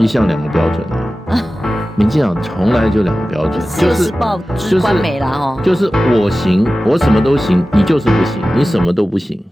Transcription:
0.18 double bass D2, grand piano D2 D3 E3 A3 D4 A4
0.36 double bass D2
0.42 grand piano C#2
0.46 grand piano D2
0.50 grand piano D#2
0.54 grand piano E2 E3 A3 B3 A4, double bass E2
0.91 double bass B1, grand piano B1 B2 E3 A3 B3 A4
1.27 double bass E2, grand piano E2 E3 G#3 B3 G#4
1.46 grand piano F#1, double bass G1
1.56 grand piano G1 G#1
1.63 double bass A1, grand piano A1 A2 E3 A3 C4 A4
1.99 double bass E1, grand piano E1 E2 E3 A3 C4 A4
2.35 grand piano A1 A2 E3 A3 C4 A4, double bass A1
2.54 double bass C2
2.58 grand piano B1
2.62 grand piano C2
2.67 grand piano C#2 D2 D3 F3 A3, double bass D2
2.71 grand piano D4 A4
3.07 double bass A1, grand piano A1 A2 F3 A3 D4 A4
3.43 double bass D2, grand piano D2 D3 F3 A3 D4 A4
3.60 double bass D2
3.65 grand piano C#2
3.70 grand piano D2 D#2
3.78 double bass E2, grand piano E2 E3 B3 D4 A4
4.13 grand piano E2 E3 B3 D4 G#4, double bass E2
4.49 double bass B1, grand piano B1 B2 E3 B3 D4 G#4
4.67 double bass G1
4.72 grand piano F#1
4.76 grand piano G1 G#1
4.85 grand piano A1 A2 E3 B3 C4 A4, double bass A1
5.20 double bass E1, grand piano E1 E2 E3 B3 C4 A4
5.56 double bass A1, grand piano A1 A2 E3 B3 C4 A4
5.93 double bass A1, grand piano A1 A2 E3 A3 C4 A4
6.29 double bass E1, grand piano E1 E2 E3 A3 C4 A4
6.65 grand piano A1 A2 E3 A3 C4 A4, double bass A1
7.01 grand piano D2 D3 F#3 C4 D4 A4, double bass D2
7.36 grand piano A1 A2 F#3 C4 D4 A4, double bass A1
7.72 double bass D2, grand piano D2 D3 F#3 C4 D4 A4
8.06 grand piano A1 A2 E3 B3 C4 A4, double bass A1
8.42 grand piano E1 E2 E3 B3 C4 A4, double bass E1
8.78 grand piano A1 A2 E3 B3 C4 A4, double bass A1

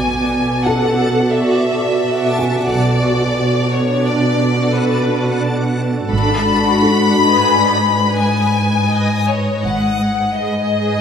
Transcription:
Already playing: cello section B2, synth texture F#4 A4 D5, violin section G#5, impact
0.64 felt piano A4 A5, violin section F#5
1.34 violin section E5
2.39 felt piano G#5
2.70 double bass section B1, cello section B2, synth texture D4 F#4 A4, violin section D5
3.73 violin section C#5
4.06 violin section D5
4.74 violin section B4
6.11 double bass section G#1, cello section G#2, synth texture B4 D#5 G#5, violin section B5
6.82 felt piano A4
8.20 violin section G#5
9.28 violin section C#5
9.64 double bass section G#1, cello section G#2, synth texture G#4 D#5 G#5, violin section F#5
10.35 violin section D#5

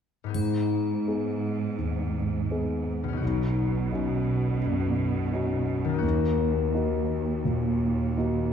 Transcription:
0.24 harp G#2 B3
0.28 harp D#4 G#4
0.34 grand piano G#2, cello section G#2, triangle
1.07 grand piano B3 D#4 G#4
1.79 grand piano D#2
2.51 grand piano B3 D#4 G#4
3.04 harp B2
3.08 harp C#4
3.13 harp D#4
3.17 harp F#4
3.21 grand piano B1, cello section B2
3.92 grand piano C#4 D#4 F#4
4.62 grand piano F#2
5.32 grand piano C#4 D#4 F#4
5.85 harp D#3
5.89 harp A#3
5.94 harp D#4
5.98 harp F#4
6.03 grand piano D#2, cello section D#2
6.74 grand piano A#3 D#4 F#4
7.45 grand piano A#2
8.17 grand piano A#3 D#4 F#4

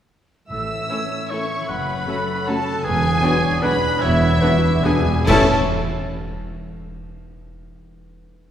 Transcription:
0.49 double bass section A1, timpani A2, cello section A2, harp A2, clarinet A4, oboe E5, flute section E6, violin section E6
0.60 harp E3
0.69 harp A3
0.79 harp C#4
0.89 trombone section E3 A3, viola section A3 C#4, french horn section C#4 A4, violin section E4 A4, harp E4, clarinet C#5
1.00 harp A4
1.11 harp C#5
1.30 trombone section E3 A3, viola section A3 C#4, french horn section C#4 A4, violin section E4 A4 C#6, harp A4, oboe C#5, clarinet E5, flute section C#6
1.41 harp C#4
1.50 harp A3
1.60 harp E3
1.68 double bass section F#1, harp F#2, cello section F#2, oboe B4, clarinet F#5, violin section B5, flute section B5
1.78 harp C#3
1.87 harp A3
1.97 harp C#4
2.07 trombone section F#3 A3, viola section A3 C#4, french horn section C#4 F#4, harp F#4, violin section F#4 A4, clarinet A4
2.17 harp A4
2.27 harp C#5
2.37 harp F#5
2.46 trombone section F#3 A3, viola section A3 C#4, french horn section C#4 F#4, violin section F#4 A4 A5, harp A4, oboe A4, flute section A5
2.56 harp C#4
2.66 harp A3
2.76 harp C#3
2.84 double bass section E1, harp E2, cello section E2, timpani E2, oboe G#4, clarinet B4, violin section G#5, flute section G#5
2.92 timpani E2, harp B2
2.99 timpani E2
3.03 timpani E2, harp B3
3.12 timpani E2, harp D4
3.21 timpani E2, trombone section F#3 B3, viola section B3 D4, french horn section D4 F#4, harp F#4, violin section F#4, clarinet C#5
3.27 timpani E2
3.32 timpani E2, harp B4
3.42 timpani E2, harp D5
3.50 timpani E2, harp F#5
3.58 timpani E2, viola section B3 D4, french horn section D4 F#4, harp B4, oboe B4, clarinet B4
3.63 timpani E2, trombone section F#3 B3, violin section F#4 B5, flute section B5
3.73 timpani E2, harp D4
3.81 timpani E2, harp B3
3.88 timpani E2
3.92 timpani E2, harp B2
4.01 double bass section E1, cello section E2, harp E2, timpani E2, oboe E4, clarinet C#5, flute section E5, violin section E5
4.09 timpani E2, harp B3
4.17 timpani E2, harp B2
4.24 timpani E2
4.31 timpani E2, harp D4
4.40 timpani E2, trombone section F#3 B3, viola section B3 D4, french horn section D4 F#4, harp F#4, violin section F#4, clarinet B4
4.48 timpani E2, harp B4
4.55 timpani E2
4.62 timpani E2, harp D5
4.72 timpani E2, harp F#5
4.80 timpani E2, harp B4, violin section G#5
4.84 trombone section F#3 B3, viola section B3 D4, french horn section D4 F#4, violin section F#4, clarinet G#4, oboe G#4, flute section G#5
4.89 timpani E2
4.95 timpani E2, harp D4
5.05 timpani E2, harp B3
5.13 timpani E2, harp B2
5.19 harp A2 A3
5.25 double bass section A1, cello section A2, timpani A2, trombone section E3 A3, harp C#4 E4, clarinet C#4, french horn section C#4 A4, viola section C#4 E4, violin section E4 A4 A5, oboe A4, flute section A5, concert bass drum, crash
5.31 harp A4 E5

